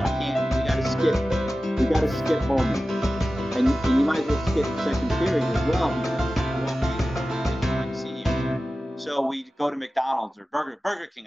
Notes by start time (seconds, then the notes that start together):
Already playing: G3 B3 E4
0.05 C3 E4 B4 C5 E5 G5, kick, cross-stick, closed hi-hat
0.22 closed hi-hat
0.35 G3 B3 E4 B4 C5 E5, closed hi-hat
0.51 E4 B4 C5 E5, kick, cross-stick
0.68 G2 C3, kick, closed hi-hat
0.84 G3 B3 E4 B4 C5 E5, cross-stick
0.98 E4 B4 C5 E5, closed hi-hat
1.13 G3 B3 E4 B4 C5 E5, kick, cross-stick
1.30 C3 G3 B3 E4 B4 C5 E5, kick, closed hi-hat
1.47 C5 E5, cross-stick, closed hi-hat
1.62 G3 E4, closed hi-hat
1.77 E4 B4 C5 E5, kick
1.95 G2 C3, kick, cross-stick, closed hi-hat
2.10 G3 B3 E4 B4 C5 E5
2.25 E4 B4 C5 E5, cross-stick, closed hi-hat
2.39 G3 B3 E4 B4 C5 E5, kick
2.57 C3 E4 B4 C5 E5, kick, ride
2.74 G3, muted cavaquinho stroke, cross-stick
2.88 G3 B3 E4 B4 C5 E5, ride
3.02 G3 B4 C5 E5, kick, cross-stick, ride
3.20 G2 G3, kick, cross-stick, ride
3.36 G3 B3 E4 B4 C5 E5
3.51 E4 B4 C5 E5, cross-stick, ride
3.66 B4 C5 E5, kick, ride
3.83 C3 G3 B3 E4 B4 C5 E5, kick, cross-stick, ride
3.99 B4 C5 E5
4.14 G3 B3 E4, muted cavaquinho stroke, cross-stick, ride
4.28 B4 C5 E5, kick, ride
4.47 G2 G3, kick, cross-stick, ride
4.62 G3 B3 E4 B4 C5 E5, cross-stick
4.77 E4 B4 C5 E5, ride
4.92 B4 C5 E5, kick, cross-stick, ride
5.09 C3 F3 A3 E4 A4 C5 F5, kick, ride
5.26 C3, muted cavaquinho stroke, cross-stick
5.40 E4 A4 C5 F5, ride
5.54 C3 F3 A3 E4 A4 C5 F5, kick, cross-stick, ride
5.73 C3, kick, cross-stick, ride
5.89 F3 A3 E4 A4 C5 F5
6.03 E4 A4 C5 F5, cross-stick, ride
6.18 F3 A3 E4 A4 C5 F5, kick, ride
6.36 C3 F3 A3 E4 A4 C5 F5, kick, cross-stick, ride
6.52 A4 C5 F5
6.67 muted cavaquinho stroke, cross-stick, ride
6.82 F3 A3 E4 A4 C5 F5, kick, ride
6.99 C3, kick, cross-stick, ride
7.15 F3 A3 E4 A4 C5 F5, cross-stick
7.29 E4 A4 C5 F5, ride
7.45 G3 B3 E4 A4 C5 F5, kick, cross-stick, ride
7.61 C3 G3 B3 E4 B4 C5 E5, kick, snare
8.24 C3 G3 B3 E4 B4 C5 E5, kick, crash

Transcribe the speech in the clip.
I can't. We got to skip. We got to skip homeroom, and and you might as well skip second period as well because if you walk in, your homeroom teacher might see you. So we go to McDonald's or Burger Burger King.